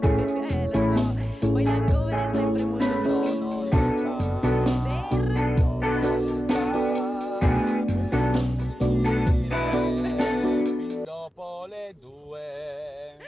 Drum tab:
HH |xxxxxxxxx-xxx-xx|xxxxxxxxx-xxx-xx|xxxxxxxxx-xxx-xx|
SD |----o-------o---|----o-------o---|----o-------o---|
BD |o-------o-------|o-------o-------|o-------o-------|